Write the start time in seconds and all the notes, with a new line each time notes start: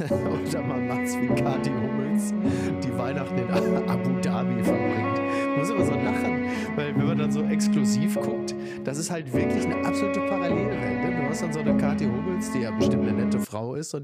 0.09 F#2 A3 C#4 F#4 C#5
0.48 B3
1.28 C#2 A3 B3 F4 D5
2.04 G#3
2.43 F#2 F#3
3.55 A3 F#4 C#5
4.66 G#2 B3 F4 C#5
5.03 C#4
5.78 F#2 A3 B3 F#4 C#5
6.55 A3
6.94 C#2 G#3
8.15 G#3 F4 C#5
9.33 F#2 A3 B3 F#4 D5
9.72 C#4
10.49 B1 G#3 B3 G#4 D5
11.28 A3
11.65 F2 G#3 G#4 C#5
12.03 A3
12.80 F#2 G#3 A3 F#4 C#5